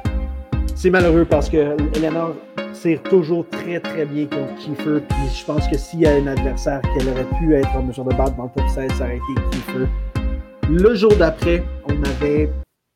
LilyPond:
<<
  \new Staff \with { instrumentName = "Flute" } { \time 4/4 \key f \minor \tempo 4 = 95 r1 | r1 | aes''16 r8 f''16 r8 bes''16 r16 aes''16 r8 bes''16 r8 aes''16 r16 | g''16 r8 f''16 r8 bes''16 r8. c'''16 r4 r16 |
r1 | }
  \new Staff \with { instrumentName = "Synth stab" } { \time 4/4 \key f \minor <aes c' ees' c''>16 r8 <aes c' ees' c''>16 r8 <aes c' ees' c''>16 r16 <aes c' ees' c''>16 r8 <aes c' ees' c''>16 r16 <aes c' ees' c''>16 r8 | <aes ees' f' des''>16 r8 <aes ees' f' des''>16 r8 <aes ees' f' des''>16 r16 <aes ees' f' des''>16 r8 <aes ees' f' des''>16 r8 <aes ees' f' des''>16 r16 | <aes c' f' c''>16 r8 <aes c' f' c''>16 r8 <aes c' f' c''>16 r16 <aes c' f' c''>16 r8 <aes c' f' c''>16 r16 <aes c' f' c''>16 r8 | <g c' f' c''>16 r8 <g c' f' c''>16 r8 <g c' f' c''>16 r16 <g c' f' c''>16 r8 <g c' f' c''>16 r16 <g c' f' c''>16 r8 |
<aes c' ees' c''>16 r8 <aes c' ees' c''>16 r8 <aes c' ees' c''>16 r16 <aes c' ees' c''>16 r8 <aes c' ees' c''>16 r16 <aes c' ees' c''>16 r8 | }
  \new Staff \with { instrumentName = "Nylon-string guitar" } { \time 4/4 \key f \minor r1 | r2 r8. <g ees'>16 <aes f'>16 <c' aes'>8. | r1 | r1 |
r1 | }
  \new Staff \with { instrumentName = "808-style bass" } { \clef bass \time 4/4 \key f \minor c,8. des,8. c,8 c,8 r4. | r1 | f,,8 r16 f,,8 r16 g,,16 r16 f,,8. f,,8. f,,8 | c,8 r16 c,8 r16 bes,,16 r16 c,8. c,16 r8 g,,8 |
c,8 r16 c,8 r16 des,16 r16 c,8. c,8. c,8 | }
  \new DrumStaff \with { instrumentName = "Drums" } \drummode { \time 4/4 <hh bd>8. bd16 hh8 <bd sn>8 <hh bd>8. <bd ss>16 <hh sn>4 | r4 r4 r4 r4 | <cymc hh bd>8. bd16 hh8 <bd sn>8 <hh bd>8. <bd ss>16 <hh sn>4 | <hh bd>8. bd16 hh8 bd8 hh8. <bd ss>16 <hh sn>4 |
<hh bd>8. bd16 hh8 <bd sn>8 <hh bd>8. <bd ss>16 <hh sn>4 | }
>>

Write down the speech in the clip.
C'est malheureux parce que Eleanor tire toujours très, très bien contre Kiefer. Puis je pense que s'il y a un adversaire qu'elle aurait pu être en mesure de battre dans le top 16, ça aurait été Kiefer. Le jour d'après, on avait